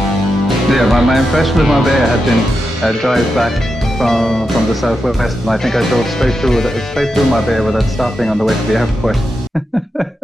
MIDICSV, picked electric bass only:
0, 0, Header, 1, 3, 480
1, 0, Start_track
1, 0, Key_signature, 1, "minor"
1, 0, Tempo, 663717
1, 1804, Time_signature, 4, 2, 24, 8
1, 6850, End_track
2, 0, Start_track
2, 0, Title_t, "Picked electric bass"
2, 0, Program_c, 0, 34
2, 0, Note_on_c, 0, 31, 95
2, 335, Note_off_c, 0, 31, 0
2, 358, Note_on_c, 0, 35, 78
2, 642, Note_off_c, 0, 35, 0
2, 656, Note_on_c, 0, 28, 91
2, 1112, Note_off_c, 0, 28, 0
2, 1131, Note_on_c, 0, 33, 87
2, 1304, Note_off_c, 0, 33, 0
2, 1328, Note_on_c, 0, 28, 91
2, 1606, Note_off_c, 0, 28, 0
2, 1612, Note_on_c, 0, 33, 86
2, 1784, Note_off_c, 0, 33, 0
2, 1795, Note_on_c, 0, 40, 72
2, 2078, Note_off_c, 0, 40, 0
2, 2280, Note_on_c, 0, 39, 70
2, 2746, Note_off_c, 0, 39, 0
2, 2758, Note_on_c, 0, 38, 73
2, 3225, Note_off_c, 0, 38, 0
2, 3241, Note_on_c, 0, 36, 90
2, 3707, Note_off_c, 0, 36, 0
2, 3718, Note_on_c, 0, 35, 80
2, 4186, Note_off_c, 0, 35, 0
2, 4200, Note_on_c, 0, 33, 72
2, 4668, Note_off_c, 0, 33, 0
2, 4681, Note_on_c, 0, 31, 78
2, 5149, Note_off_c, 0, 31, 0
2, 5159, Note_on_c, 0, 28, 94
2, 5628, Note_off_c, 0, 28, 0
2, 5645, Note_on_c, 0, 31, 80
2, 6112, Note_off_c, 0, 31, 0
2, 6126, Note_on_c, 0, 34, 74
2, 6594, Note_off_c, 0, 34, 0
2, 6607, Note_on_c, 0, 35, 75
2, 6850, Note_off_c, 0, 35, 0
2, 6850, End_track
3, 0, Start_track
3, 0, Title_t, "Muted picked electric bass strokes"
3, 2098, Note_on_c, 9, 29, 40
3, 2170, Note_off_c, 9, 29, 0
3, 6850, End_track
0, 0, End_of_file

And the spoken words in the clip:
Yeah, my, my impression of Marbella had been a drive back from from the southwest, and I think I drove straight through with, straight through Marbella without stopping on the way to the airport.